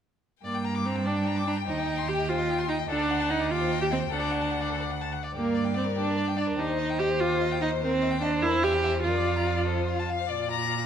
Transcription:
0.44 G2 A#3 D5 G5
0.55 G5
0.65 A#5
0.75 D6
0.85 C4 A#5
0.96 G5
1.06 D4 D5
1.16 G5
1.26 A#5
1.37 D6
1.47 D4 A#5
1.57 G5
1.67 D#2 D#4 C5
1.78 D#5
1.88 G5
1.98 C6
2.08 G4 G5
2.19 D#5
2.29 F4 C5
2.38 D#5
2.49 G5
2.59 C6
2.69 D#4 G5
2.79 D#5
2.89 D2 D4 A4 F#5
2.99 D5
3.10 F#5
3.20 A5
3.29 D#4 F#5
3.39 D5
3.50 D#2 F4 G4 G5
3.60 C5
3.71 D#5
3.80 G4 G5
3.91 C4 D#5
4.00 C5
4.11 D2 D4 A4 F#5
4.20 D5
4.31 F#5
4.41 A5
4.50 F#5
4.61 D5
4.70 A4
4.81 D5
4.91 F#5
5.01 A5
5.13 F#5
5.23 D5
5.34 G2 A#3 G4 D5
5.43 A#4
5.55 D5
5.64 G5
5.74 C4 D5
5.84 A#4
5.96 D4 G4
6.07 A#4
6.17 D5
6.28 G5
6.37 D4 D5
6.47 A#4
6.57 D#2 D#4 G4 C5
6.68 C5
6.78 D#5
6.89 G5
6.99 G4 D#5
7.10 C5
7.20 F4 G4
7.32 C5
7.41 D#5
7.52 G5
7.61 D#4 D#5
7.71 C5
7.81 C4 A#4
7.92 C5
8.02 D#5
8.11 G5
8.22 D4 D#5
8.31 C5
8.41 E2 E4 A#4
8.53 C5
8.63 G4 E5
8.73 G5
8.84 E5
8.95 C5
9.03 F2 F4 A#4 D5
9.16 D5
9.26 F5
9.36 A#5
9.47 F5
9.57 D5
9.66 A4 C5
9.79 C5
9.87 F5
9.99 A5
10.08 F5
10.19 C5
10.28 A#2 F4 D5
10.50 A#5

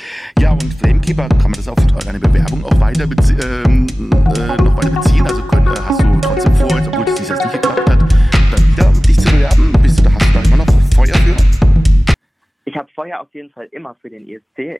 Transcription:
0.37 kick
0.51 high tom
0.60 closed hi-hat
0.84 kick
1.07 closed hi-hat, high tom
1.31 kick
1.54 closed hi-hat
1.78 kick
2.01 closed hi-hat
2.24 kick
2.38 high tom
2.48 closed hi-hat
2.71 kick
2.95 closed hi-hat, high tom
3.18 kick
3.42 closed hi-hat
3.65 kick
3.88 closed hi-hat
4.12 C#4, kick
4.26 F#4, high tom
4.35 closed hi-hat
4.49 C#4
4.59 F#4, kick
4.82 C#4, closed hi-hat, high tom
4.96 F#4
5.06 kick
5.20 C#4
5.29 F#4, closed hi-hat
5.52 C#4, kick
5.66 F#4
5.76 closed hi-hat
5.90 C#4
5.99 F#4, kick
6.13 high tom
6.23 C#4, closed hi-hat
6.37 F#4
6.46 kick
6.60 C#4
6.70 F#4, closed hi-hat, high tom
6.93 C#4
7.07 F#4
7.16 closed hi-hat
7.30 C#4
7.40 F#4
7.54 cross-stick
7.63 C#4, cross-stick, closed hi-hat
7.77 F#4, cross-stick
7.87 kick
8.01 high tom
8.10 F#1, closed hi-hat
8.34 kick, clap
8.57 F#1, closed hi-hat, high tom, cabasa
8.81 kick, cabasa
8.95 cabasa
9.04 F#1, closed hi-hat
9.18 low conga, cabasa
9.27 kick, clap
9.51 F#1, closed hi-hat, cabasa
9.74 kick
9.88 high tom
9.98 F#1, closed hi-hat, low conga
10.21 kick, clap
10.35 low conga
10.45 F#1, closed hi-hat, high tom, cabasa
10.68 kick, cabasa
10.92 F#1, closed hi-hat
11.05 cabasa
11.15 kick, clap
11.38 F#1, closed hi-hat, cabasa
11.52 cabasa
11.62 kick
11.76 high tom
11.85 F#1, closed hi-hat
12.09 kick, clap

